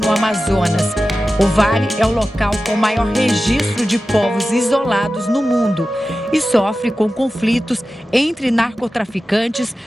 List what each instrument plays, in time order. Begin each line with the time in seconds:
Already playing: kora B3 D#4, soft synth lead C#5
0.02 kora G#3, closed hi-hat, muted conga, high conga, low conga, shaker
0.16 kora G#3, soft synth lead F5, finger snap, closed hi-hat, shaker
0.34 closed hi-hat, shaker
0.47 analog synth bass G#2, kick
0.65 closed hi-hat, muted conga, shaker
0.78 soft synth lead D#5, closed hi-hat, shaker
0.96 analog synth bass G#1, kora G#3, shaker
1.10 analog synth bass G#1, kora B3, finger snap, low conga
1.28 kick, closed hi-hat, muted conga, shaker
1.41 kora D#4, soft synth lead C#5, closed hi-hat, shaker
1.59 kora G#3, muted conga, high conga, shaker
1.72 analog synth bass G#2, kora G#3
1.90 closed hi-hat, muted conga, high conga, shaker
2.03 analog synth bass G#1, kick, closed hi-hat, shaker
2.21 closed hi-hat, shaker
2.34 analog synth bass G#1, high conga, low conga
2.52 kora G#3, kick, closed hi-hat, muted conga, high conga, low conga, shaker
2.66 kora A#3, finger snap, closed hi-hat, shaker
2.84 closed hi-hat, shaker
2.97 analog synth bass G#2, kora D#4, kick
3.15 kora G#3, closed hi-hat, muted conga, shaker
3.28 kora G#3, closed hi-hat, shaker
3.46 analog synth bass G#1, closed hi-hat, high conga, shaker
3.60 analog synth bass G#2, finger snap, high conga
3.78 closed hi-hat, muted conga, shaker
3.91 closed hi-hat, shaker
4.09 analog synth bass G#1, kora G#3, closed hi-hat, muted conga, shaker
4.22 kora A#3
4.40 closed hi-hat, shaker
4.53 soft synth lead B4, shaker
4.72 shaker
4.84 high conga, low conga
5.03 muted conga, high conga, low conga, shaker
5.16 soft synth lead D#5, shaker
5.35 shaker
5.65 muted conga, shaker
5.79 soft synth lead C#5, shaker
5.97 shaker
6.09 low conga
6.27 muted conga, shaker
6.42 soft synth lead B4, shaker
6.59 muted conga, high conga, shaker
6.90 muted conga, shaker
7.04 shaker
7.22 shaker
7.34 high conga, low conga
7.53 muted conga, high conga, low conga, shaker
7.67 shaker
7.85 shaker
8.15 muted conga, shaker
8.29 shaker
8.46 high conga, shaker
8.59 high conga
8.78 muted conga, shaker
8.92 shaker
9.09 muted conga, shaker
9.41 shaker
9.53 soft synth lead C#5, shaker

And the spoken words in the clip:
no Amazonas. O vale é o local com maior registro de povos isolados no mundo e sofre com conflitos entre narcotraficantes,